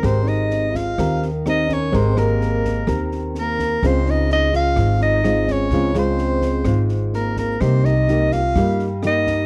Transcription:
<<
  \new Staff \with { instrumentName = "Soprano saxophone" } { \time 4/4 \key aes \major \tempo 4 = 127 c''8 ees''4 f''4 r8 ees''8 des''8 | c''8 bes'2 r8 bes'4 | c''8 ees''8 ees''8 f''4 ees''4 des''8~ | des''8 c''2 r8 bes'8 bes'8 |
c''8 ees''4 f''4 r8 ees''4 | }
  \new Staff \with { instrumentName = "Trombone" } { \time 4/4 \key aes \major c'8 ees'4 f'4 r8 ees'8 des'8 | c'8 bes2 r8 bes4 | c'8 ees'8 ees'8 f'4 ees'4 des'8~ | des'8 c'2 r8 bes8 bes8 |
c'8 ees'4 f'4 r8 ees'4 | }
  \new Staff \with { instrumentName = "Nylon-string guitar" } { \time 4/4 \key aes \major << { <c' g' bes'>2 <c' g' bes'>8 r8 <c' g' bes'>8 r8 | <c' g' bes'>8 <c' g' bes'>4. <c' g' bes'>2 | <aes c' f'>4. r8 <aes c' f'>4 <aes c' f'>4 | <aes c' f'>8 <aes c' f'>4. <aes c' f'>2 |
<bes ees' g'>8 r8 <bes ees' g'>8 r8 <bes ees' g'>8 r8 <bes ees' g'>4 | } \\ { aes2 ees2 | aes2 ees2 | des2 aes,2 | des2 aes,2 |
c2 g2 | } >> }
  \new Staff \with { instrumentName = "Upright bass" } { \clef bass \time 4/4 \key aes \major aes,,2 ees,2 | aes,,2 ees,2 | des,2 aes,,2 | des,2 aes,,2 |
c,2 g,2 | }
  \new DrumStaff \with { instrumentName = "Drums" } \drummode { \time 4/4 <bd ss sn>8 sn8 sn8 <bd sn>8 <bd ss sn>8 sn8 <ss sn>8 <bd sn>8 | <bd sn>8 <ss sn>8 sn8 <bd sn>8 <bd ss sn>8 sn8 sn8 <bd sn>8 | <bd ss sn>8 sn8 sn8 <bd sn>8 <bd ss sn>8 sn8 <ss sn>8 <bd sn>8 | <bd sn>8 <ss sn>8 sn8 <bd sn>8 <bd ss sn>8 sn8 sn8 <bd sn>8 |
<bd ss sn>8 sn8 sn8 <bd sn>8 <bd ss sn>8 sn8 <ss sn>8 <bd sn>8 | }
>>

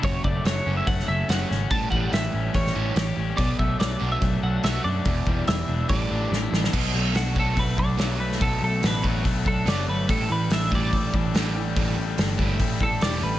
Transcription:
<<
  \new Staff \with { instrumentName = "Clean electric guitar" } { \time 4/4 \key b \minor \tempo 4 = 143 cis''8 d''8 cis''8. e''16 fis''8 e''8 fis''4 | a''8 fis''8 e''4 cis''4. r8 | d''8 e''8 d''8. e''8. fis''8 e''8 d''8~ | d''4 e''4 d''4. r8 |
r4 fis'8 a'8 b'8 d''4 b'8 | a'8 a'8 b'8 r4 a'8 d''8 b'8 | a'8 b'8 e''8 d''4 r4. | r2 r8 a'8 d''8 b'8 | }
  \new Staff \with { instrumentName = "Overdriven electric guitar" } { \time 4/4 \key b \minor fis,8 a8 fis8 cis'8 a8 cis'8 fis'8 cis'8 | a,8 g8 e8 cis'8 g8 cis'8 g'8 cis'8 | b,8 a8 fis8 d'8 a8 d'8 fis'8 d'8 | e,8 g8 e8 d'8 a,8 d'8 e'8 d'8 |
b,8 a8 d'8 fis'8 a8 d'8 fis8 a8 | b,8 a8 d'8 fis'8 a8 d'8 fis8 a8 | a,8 g8 d'8 e'8 g8 d'8 d8 g8 | a,8 g8 d'8 e'8 g8 d'8 d8 g8 | }
  \new Staff \with { instrumentName = "Overdriven electric guitar" } { \clef bass \time 4/4 \key b \minor <fis, cis fis>8 <fis, cis>8 <fis, cis>8 <fis, cis fis>8 <fis, cis>8 <fis, cis>8 <fis, cis fis>8 <fis, cis>8 | <a, e g>8 <a, e g>8 <a, e>8 <a, e>8 <a, e>8 <a, e g>8 <a, e>8 <a, e>8 | <b, fis b>8 <b, fis>8 <b, fis>8 <b, fis b>8 <b, fis>8 <b, fis>8 <b, fis b>8 <b, fis>8 | <e, b, e>8 <e, b, e>8 <e, b,>8 <e, b,>8 <a, e g>8 <a, e g>8 <a, e>8 <a, e>8 |
<b, fis b>8 <b, fis>8 <b, fis>8 <b, fis b>8 <b, fis>8 <b, fis>8 <b, fis b>8 <b, fis>8 | <b, fis b>8 <b, fis>8 <b, fis>8 <b, fis b>8 <b, fis>8 <b, fis>8 <b, fis b>8 <b, fis>8 | <a, e g>8 <a, e>8 <a, e>8 <a, e g>8 <a, e>8 <a, e>8 <a, e g>8 <a, e>8 | <a, e g>8 <a, e>8 <a, e>8 <a, e g>8 <a, e>8 <a, e>8 <a, e g>8 <a, e>8 | }
  \new Staff \with { instrumentName = "Picked electric bass" } { \clef bass \time 4/4 \key b \minor fis,,8 fis,,8 fis,,8 fis,,8 fis,,8 fis,,8 fis,,8 gis,,8 | a,,8 a,,8 a,,8 a,,8 a,,8 a,,8 a,,8 a,,8 | b,,8 b,,8 b,,8 b,,8 b,,8 b,,8 b,,8 fis,8 | e,,8 e,,8 e,,8 e,,8 a,,8 a,,8 a,,8 a,,8 |
b,,8 b,,8 b,,8 b,,8 b,,8 b,,8 b,,4 | b,,8 b,,8 a,,8 a,,8 b,,8 b,,8 fis,,8 g,,8 | a,,8 a,,8 a,,8 a,,8 a,,8 a,,8 a,,4 | a,,8 a,,8 g,,8 g,,8 a,,8 a,,8 e,,8 a,,8 | }
  \new DrumStaff \with { instrumentName = "Drums" } \drummode { \time 4/4 <hho bd>8 bd8 <hho sn>4 <hho bd>16 sn8. <hho sn>8 sn8 | <hho bd>8 bd8 <hho sn>4 <hho bd>16 sn8. <hho sn>4 | <hho bd>8 bd8 <hho sn>4 <hho bd>4 <hho sn>4 | <hho bd>8 bd8 <hho sn>4 <hho bd>4 sn8 sn16 sn16 |
<cymc bd>4 <hho sn>8 bd8 <hho bd>8 bd8 <hho sn>8. sn16 | <hho bd>4 <hho sn>8 bd8 <hho bd>8 bd8 <hho sn>4 | <hho bd>4 <hho sn>8 bd8 <hho bd>8 bd8 <hho sn>4 | <hho bd>4 <hho sn>8 bd8 <hho bd>8 bd8 <hho sn>4 | }
>>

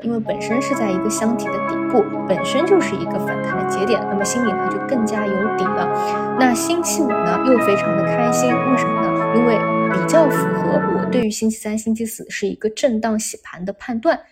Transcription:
<<
  \new Staff \with { instrumentName = "Pipe organ" } { \time 3/4 \key cis \minor \tempo 4 = 64 << { r2. | r2. | gis'4. e''8 dis''4 | cis''4. b'8 a'4 | } \\ { cis,16 gis16 cis''16 e'8 gis16 cis''16 e'16 gis,16 gis16 cis''16 e'16 | cis,16 gis16 bis'16 fis'8 gis16 bis'16 fis'16 gis,16 gis16 bis'16 fis'16 | cis,16 gis16 gis'16 e'8 gis16 gis'16 e'16 e,16 e16 gis'16 b16 | a,16 a16 e'16 a'8 a16 e'16 a'16 fis,16 dis16 a'16 a16 | } >> }
  \new Staff \with { instrumentName = "Pipe organ" } { \clef bass \time 3/4 \key cis \minor cis,,2. | cis,,2. | cis,,2 e,,4 | a,,2 fis,,4 | }
>>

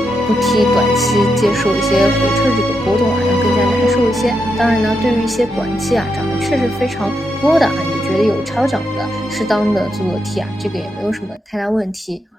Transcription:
<<
  \new Staff \with { instrumentName = "Violin section" } { \time 6/8 \key a \lydian \tempo 4. = 43 b''4. cis'''4. | \key cis \minor b''4. a''4. | g''4. cis'''4. | bis''4. gis''4. | }
  \new Staff \with { instrumentName = "Violin section" } { \time 6/8 \key a \lydian b'4. cis''4. | \key cis \minor b'4. a'4. | g'4. cis''4. | bis'4. gis'4. | }
  \new Staff \with { instrumentName = "Cello section" } { \time 6/8 \key a \lydian b4. cis'4. | \key cis \minor b4. a4. | g4. cis'4. | bis4. gis4. | }
  \new Staff \with { instrumentName = "Viola section" } { \clef bass \time 6/8 \key a \lydian << { d'4. cis'4. | \key cis \minor cis'4. cis'4. | cis'4. cis'4. | dis'4. dis'4. | } \\ { gis4. e4. | dis4. dis4. | e4. e4. | dis8. e8. fis4. | } >> }
  \new Staff \with { instrumentName = "Double bass section" } { \clef bass \time 6/8 \key a \lydian e,,4. a,,4. | \key cis \minor fis,,2. | g,,2. | gis,,2. | }
>>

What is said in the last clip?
不踢短期接受一些回撤的这个波动啊，要更加难受一些。当然呢，对于一些短期啊涨得确实非常多的啊，你觉得有超涨的，适当的做做踢啊，这个也没有什么太大问题。